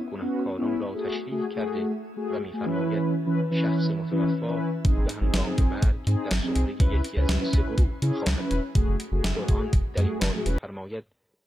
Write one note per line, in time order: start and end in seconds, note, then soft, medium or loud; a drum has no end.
0.22 0.43 B3 medium
0.22 0.43 C#4 medium
0.22 0.43 F#4 medium
0.58 0.79 B3 medium
0.58 0.79 C#4 medium
0.58 0.79 E4 medium
0.95 1.16 A3 medium
0.95 1.16 F#4 medium
0.95 1.16 G#4 medium
1.31 1.45 A3 medium
1.31 1.45 F#4 medium
1.31 1.45 G#4 medium
1.56 1.91 A3 medium
1.56 1.91 F#4 medium
1.56 1.91 G#4 medium
2.17 2.38 A3 medium
2.17 2.38 F#4 medium
2.17 2.38 G#4 medium
2.53 2.66 A3 medium
2.53 2.66 F#4 medium
2.53 2.66 G#4 medium
2.65 3.14 E3 medium
2.65 3.14 C#4 medium
2.65 3.14 E4 medium
2.65 3.14 B4 loud
3.26 3.40 E3 medium
3.26 3.40 C#4 medium
3.26 3.40 E4 medium
3.26 3.40 B4 medium
3.51 3.86 E3 medium
3.51 3.86 C#4 medium
3.51 3.86 E4 medium
3.51 3.86 B4 medium
4.11 4.33 E3 medium
4.11 4.33 C#4 medium
4.11 4.33 E4 medium
4.11 4.33 B4 medium
4.48 4.70 E3 medium
4.48 4.70 C#4 medium
4.48 4.70 E4 medium
4.48 4.70 B4 medium
4.85 4.94 G#1 loud
4.85 5.06 C4 medium
4.85 5.06 D#4 medium
4.85 5.06 G#4 medium
4.85 kick loud
4.85 closed hi-hat medium
4.97 5.06 G#1 medium
5.09 closed hi-hat medium
5.21 5.30 G#1 loud
5.21 5.35 C4 medium
5.21 5.35 D#4 medium
5.21 5.35 G#4 medium
5.34 5.43 G#1 loud
5.34 snare loud
5.34 closed hi-hat medium
5.46 5.81 C4 medium
5.46 5.81 D#4 medium
5.46 5.81 G#4 medium
5.58 5.67 G#1 medium
5.58 kick medium
5.58 closed hi-hat medium
5.82 5.92 G#1 loud
5.82 kick medium
5.82 closed hi-hat medium
6.07 6.16 G#2 loud
6.07 6.28 C4 medium
6.07 6.28 D#4 medium
6.07 6.28 G#4 loud
6.07 closed hi-hat medium
6.31 6.40 G#1 loud
6.31 snare loud
6.31 closed hi-hat medium
6.43 6.65 C4 medium
6.43 6.65 D#4 medium
6.43 6.65 G#4 medium
6.55 6.65 C2 medium
6.55 closed hi-hat medium
6.80 6.89 C#2 loud
6.80 7.01 C#4 medium
6.80 7.01 E4 medium
6.80 7.01 B4 loud
6.80 kick loud
6.80 closed hi-hat medium
6.92 7.01 C#2 loud
7.04 closed hi-hat medium
7.17 7.26 C#2 loud
7.17 7.31 C#4 medium
7.17 7.31 E4 medium
7.17 7.31 B4 medium
7.29 7.38 C#2 medium
7.29 snare loud
7.29 closed hi-hat medium
7.41 7.76 C#4 medium
7.41 7.76 E4 medium
7.41 7.76 B4 medium
7.53 7.62 C#2 loud
7.53 kick medium
7.53 closed hi-hat medium
7.78 7.87 C#2 loud
7.78 kick medium
7.78 closed hi-hat medium
8.02 8.11 C#3 loud
8.02 8.23 C#4 medium
8.02 8.23 E4 medium
8.02 8.23 G#4 medium
8.02 closed hi-hat medium
8.26 8.36 C#2 loud
8.26 snare loud
8.26 closed hi-hat medium
8.39 8.60 C#4 medium
8.39 8.60 E4 medium
8.39 8.60 B4 medium
8.51 8.60 E1 medium
8.51 closed hi-hat medium
8.75 8.84 F#1 loud
8.75 8.97 A3 medium
8.75 8.97 F#4 medium
8.75 8.97 G#4 loud
8.75 kick loud
8.75 closed hi-hat medium
8.88 8.97 F#1 loud
9.00 closed hi-hat medium
9.12 9.21 F#1 loud
9.12 9.26 A3 medium
9.12 9.26 F#4 medium
9.12 9.26 G#4 loud
9.24 9.33 F#1 loud
9.24 snare loud
9.24 closed hi-hat medium
9.36 9.72 A3 medium
9.36 9.72 F#4 medium
9.36 9.72 G#4 loud
9.48 9.58 F#1 loud
9.48 kick medium
9.48 closed hi-hat medium
9.73 9.82 F#1 loud
9.73 kick medium
9.73 closed hi-hat medium
9.97 10.06 F#2 medium
9.97 10.18 A3 medium
9.97 10.19 F#4 medium
9.97 10.18 G#4 medium
9.97 closed hi-hat medium
10.21 10.31 F#1 loud
10.21 snare loud
10.21 closed hi-hat medium
10.34 10.46 A3 medium
10.34 10.46 F#4 medium
10.34 10.46 G#4 medium
10.46 10.58 E1 medium
10.46 10.58 C#4 medium
10.46 10.58 E4 medium
10.46 10.58 B4 loud
10.46 closed hi-hat medium